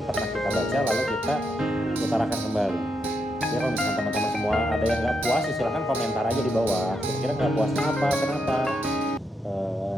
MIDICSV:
0, 0, Header, 1, 6, 480
1, 0, Start_track
1, 0, Tempo, 723764
1, 1058, Time_signature, 4, 2, 24, 8
1, 6084, End_track
2, 0, Start_track
2, 0, Title_t, "Pedal steel guitar"
2, 0, Program_c, 0, 26
2, 115, Note_on_c, 0, 75, 100
2, 224, Note_off_c, 0, 75, 0
2, 234, Note_on_c, 0, 72, 85
2, 343, Note_off_c, 0, 72, 0
2, 354, Note_on_c, 0, 70, 67
2, 463, Note_off_c, 0, 70, 0
2, 477, Note_on_c, 0, 75, 79
2, 585, Note_off_c, 0, 75, 0
2, 600, Note_on_c, 0, 72, 86
2, 706, Note_off_c, 0, 72, 0
2, 715, Note_on_c, 0, 70, 71
2, 823, Note_off_c, 0, 70, 0
2, 837, Note_on_c, 0, 68, 82
2, 1294, Note_off_c, 0, 68, 0
2, 2274, Note_on_c, 0, 80, 91
2, 2384, Note_off_c, 0, 80, 0
2, 2390, Note_on_c, 0, 79, 76
2, 2501, Note_off_c, 0, 79, 0
2, 2509, Note_on_c, 0, 77, 85
2, 2621, Note_off_c, 0, 77, 0
2, 2643, Note_on_c, 0, 75, 72
2, 2748, Note_off_c, 0, 75, 0
2, 2762, Note_on_c, 0, 80, 92
2, 2867, Note_off_c, 0, 80, 0
2, 2884, Note_on_c, 0, 79, 81
2, 2989, Note_off_c, 0, 79, 0
2, 3003, Note_on_c, 0, 77, 86
2, 3108, Note_off_c, 0, 77, 0
2, 3129, Note_on_c, 0, 75, 77
2, 3231, Note_off_c, 0, 75, 0
2, 3246, Note_on_c, 0, 79, 78
2, 3350, Note_off_c, 0, 79, 0
2, 3367, Note_on_c, 0, 79, 76
2, 3470, Note_off_c, 0, 79, 0
2, 3483, Note_on_c, 0, 77, 81
2, 3588, Note_off_c, 0, 77, 0
2, 3609, Note_on_c, 0, 75, 74
2, 3711, Note_off_c, 0, 75, 0
2, 3739, Note_on_c, 0, 75, 89
2, 4653, Note_off_c, 0, 75, 0
2, 5162, Note_on_c, 0, 70, 92
2, 5267, Note_off_c, 0, 70, 0
2, 5283, Note_on_c, 0, 72, 78
2, 5388, Note_off_c, 0, 72, 0
2, 5391, Note_on_c, 0, 73, 82
2, 5502, Note_off_c, 0, 73, 0
2, 5521, Note_on_c, 0, 75, 84
2, 5744, Note_off_c, 0, 75, 0
2, 5749, Note_on_c, 0, 73, 83
2, 5861, Note_off_c, 0, 73, 0
2, 5866, Note_on_c, 0, 75, 81
2, 6084, Note_off_c, 0, 75, 0
2, 6084, End_track
3, 0, Start_track
3, 0, Title_t, "Upright piano"
3, 0, Program_c, 1, 0
3, 0, Note_on_c, 1, 58, 61
3, 0, Note_on_c, 1, 63, 55
3, 93, Note_on_c, 1, 68, 66
3, 326, Note_off_c, 1, 63, 0
3, 336, Note_on_c, 1, 63, 53
3, 565, Note_off_c, 1, 58, 0
3, 575, Note_on_c, 1, 58, 61
3, 807, Note_off_c, 1, 68, 0
3, 817, Note_on_c, 1, 68, 65
3, 1055, Note_on_c, 1, 60, 83
3, 1057, Note_off_c, 1, 58, 0
3, 1105, Note_off_c, 1, 63, 0
3, 1106, Note_off_c, 1, 68, 0
3, 1288, Note_off_c, 1, 60, 0
3, 1298, Note_on_c, 1, 60, 61
3, 1538, Note_on_c, 1, 63, 61
3, 1771, Note_off_c, 1, 60, 0
3, 1781, Note_on_c, 1, 60, 60
3, 2021, Note_on_c, 1, 68, 67
3, 2255, Note_off_c, 1, 63, 0
3, 2265, Note_on_c, 1, 63, 58
3, 2495, Note_off_c, 1, 60, 0
3, 2505, Note_on_c, 1, 60, 60
3, 2737, Note_off_c, 1, 68, 0
3, 2747, Note_on_c, 1, 68, 65
3, 2982, Note_off_c, 1, 60, 0
3, 2990, Note_on_c, 1, 58, 81
3, 3030, Note_off_c, 1, 63, 0
3, 3031, Note_off_c, 1, 68, 0
3, 3218, Note_off_c, 1, 58, 0
3, 3228, Note_on_c, 1, 58, 60
3, 3468, Note_on_c, 1, 63, 58
3, 3695, Note_off_c, 1, 58, 0
3, 3705, Note_on_c, 1, 58, 62
3, 3947, Note_on_c, 1, 68, 72
3, 4178, Note_off_c, 1, 63, 0
3, 4188, Note_on_c, 1, 63, 56
3, 4416, Note_off_c, 1, 58, 0
3, 4426, Note_on_c, 1, 58, 63
3, 4654, Note_off_c, 1, 68, 0
3, 4663, Note_on_c, 1, 68, 71
3, 4902, Note_on_c, 1, 51, 88
3, 4950, Note_off_c, 1, 68, 0
3, 4951, Note_off_c, 1, 58, 0
3, 4952, Note_off_c, 1, 63, 0
3, 5146, Note_on_c, 1, 56, 63
3, 5381, Note_on_c, 1, 61, 63
3, 5613, Note_off_c, 1, 56, 0
3, 5623, Note_on_c, 1, 56, 60
3, 5862, Note_on_c, 1, 68, 67
3, 6084, Note_off_c, 1, 51, 0
3, 6084, Note_off_c, 1, 56, 0
3, 6084, Note_off_c, 1, 61, 0
3, 6084, Note_off_c, 1, 68, 0
3, 6084, End_track
4, 0, Start_track
4, 0, Title_t, "Steel-string acoustic guitar"
4, 0, Program_c, 2, 25
4, 0, Note_on_c, 2, 63, 58
4, 0, Note_on_c, 2, 68, 64
4, 102, Note_on_c, 2, 56, 56
4, 335, Note_on_c, 2, 46, 63
4, 565, Note_off_c, 2, 46, 0
4, 819, Note_off_c, 2, 63, 0
4, 821, Note_on_c, 2, 58, 57
4, 1055, Note_on_c, 2, 44, 73
4, 1060, Note_off_c, 2, 58, 0
4, 1060, Note_on_c, 2, 51, 65
4, 1062, Note_off_c, 2, 56, 0
4, 1065, Note_on_c, 2, 60, 63
4, 1068, Note_on_c, 2, 63, 61
4, 1530, Note_off_c, 2, 51, 0
4, 1531, Note_off_c, 2, 44, 0
4, 1781, Note_off_c, 2, 68, 0
4, 1784, Note_on_c, 2, 68, 71
4, 2008, Note_off_c, 2, 60, 0
4, 2016, Note_on_c, 2, 60, 63
4, 2260, Note_on_c, 2, 51, 63
4, 2498, Note_off_c, 2, 51, 0
4, 2745, Note_off_c, 2, 63, 0
4, 2748, Note_on_c, 2, 63, 56
4, 2949, Note_off_c, 2, 60, 0
4, 2984, Note_on_c, 2, 39, 79
4, 3452, Note_off_c, 2, 39, 0
4, 3706, Note_off_c, 2, 68, 0
4, 3709, Note_on_c, 2, 68, 66
4, 3952, Note_on_c, 2, 56, 63
4, 4186, Note_on_c, 2, 46, 65
4, 4419, Note_off_c, 2, 46, 0
4, 4427, Note_on_c, 2, 46, 61
4, 4663, Note_off_c, 2, 46, 0
4, 4666, Note_on_c, 2, 48, 67
4, 4876, Note_off_c, 2, 68, 0
4, 4903, Note_off_c, 2, 48, 0
4, 4906, Note_off_c, 2, 56, 0
4, 4910, Note_on_c, 2, 49, 73
4, 4915, Note_on_c, 2, 56, 63
4, 4918, Note_off_c, 2, 63, 0
4, 4921, Note_on_c, 2, 61, 67
4, 4925, Note_on_c, 2, 63, 69
4, 5376, Note_off_c, 2, 49, 0
4, 5618, Note_off_c, 2, 63, 0
4, 5626, Note_on_c, 2, 63, 69
4, 5860, Note_off_c, 2, 61, 0
4, 5868, Note_on_c, 2, 61, 66
4, 6084, Note_off_c, 2, 56, 0
4, 6084, Note_off_c, 2, 61, 0
4, 6084, Note_off_c, 2, 63, 0
4, 6084, End_track
5, 0, Start_track
5, 0, Title_t, "Muted steel-string acoustic guitar strokes"
5, 567, Note_on_c, 9, 29, 67
5, 634, Note_off_c, 9, 29, 0
5, 1538, Note_on_c, 9, 29, 69
5, 1604, Note_off_c, 9, 29, 0
5, 2503, Note_on_c, 9, 29, 67
5, 2569, Note_off_c, 9, 29, 0
5, 3460, Note_on_c, 9, 29, 70
5, 3526, Note_off_c, 9, 29, 0
5, 5384, Note_on_c, 9, 29, 70
5, 5450, Note_off_c, 9, 29, 0
5, 6084, End_track
6, 0, Start_track
6, 0, Title_t, "Drums"
6, 92, Note_on_c, 9, 54, 73
6, 159, Note_off_c, 9, 54, 0
6, 334, Note_on_c, 9, 54, 64
6, 401, Note_off_c, 9, 54, 0
6, 455, Note_on_c, 9, 54, 28
6, 521, Note_off_c, 9, 54, 0
6, 575, Note_on_c, 9, 54, 90
6, 641, Note_off_c, 9, 54, 0
6, 814, Note_on_c, 9, 54, 65
6, 881, Note_off_c, 9, 54, 0
6, 942, Note_on_c, 9, 54, 25
6, 1008, Note_off_c, 9, 54, 0
6, 1298, Note_on_c, 9, 54, 68
6, 1365, Note_off_c, 9, 54, 0
6, 1539, Note_on_c, 9, 54, 92
6, 1605, Note_off_c, 9, 54, 0
6, 1660, Note_on_c, 9, 54, 26
6, 1727, Note_off_c, 9, 54, 0
6, 2016, Note_on_c, 9, 54, 69
6, 2083, Note_off_c, 9, 54, 0
6, 2260, Note_on_c, 9, 54, 68
6, 2326, Note_off_c, 9, 54, 0
6, 2381, Note_on_c, 9, 54, 26
6, 2447, Note_off_c, 9, 54, 0
6, 2497, Note_on_c, 9, 54, 90
6, 2563, Note_off_c, 9, 54, 0
6, 2739, Note_on_c, 9, 54, 65
6, 2806, Note_off_c, 9, 54, 0
6, 2864, Note_on_c, 9, 54, 26
6, 2930, Note_off_c, 9, 54, 0
6, 3222, Note_on_c, 9, 54, 67
6, 3289, Note_off_c, 9, 54, 0
6, 3466, Note_on_c, 9, 54, 91
6, 3532, Note_off_c, 9, 54, 0
6, 3585, Note_on_c, 9, 54, 25
6, 3652, Note_off_c, 9, 54, 0
6, 3944, Note_on_c, 9, 54, 77
6, 4010, Note_off_c, 9, 54, 0
6, 4181, Note_on_c, 9, 54, 65
6, 4247, Note_off_c, 9, 54, 0
6, 4303, Note_on_c, 9, 54, 29
6, 4369, Note_off_c, 9, 54, 0
6, 4424, Note_on_c, 9, 54, 90
6, 4490, Note_off_c, 9, 54, 0
6, 4661, Note_on_c, 9, 54, 71
6, 4728, Note_off_c, 9, 54, 0
6, 4782, Note_on_c, 9, 54, 26
6, 4849, Note_off_c, 9, 54, 0
6, 5021, Note_on_c, 9, 54, 24
6, 5088, Note_off_c, 9, 54, 0
6, 5144, Note_on_c, 9, 54, 71
6, 5210, Note_off_c, 9, 54, 0
6, 5259, Note_on_c, 9, 54, 25
6, 5325, Note_off_c, 9, 54, 0
6, 5378, Note_on_c, 9, 54, 88
6, 5444, Note_off_c, 9, 54, 0
6, 5500, Note_on_c, 9, 54, 25
6, 5566, Note_off_c, 9, 54, 0
6, 5619, Note_on_c, 9, 54, 26
6, 5685, Note_off_c, 9, 54, 0
6, 5735, Note_on_c, 9, 54, 25
6, 5801, Note_off_c, 9, 54, 0
6, 5854, Note_on_c, 9, 54, 68
6, 5920, Note_off_c, 9, 54, 0
6, 5975, Note_on_c, 9, 54, 26
6, 6042, Note_off_c, 9, 54, 0
6, 6084, End_track
0, 0, End_of_file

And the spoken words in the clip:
pernah kita baca lalu kita utarakan kembali. Ya kalau misalkan teman-teman semua ada yang nggak puas ya silahkan komentar aja di bawah. Kira-kira nggak puasnya apa, kenapa? Eh,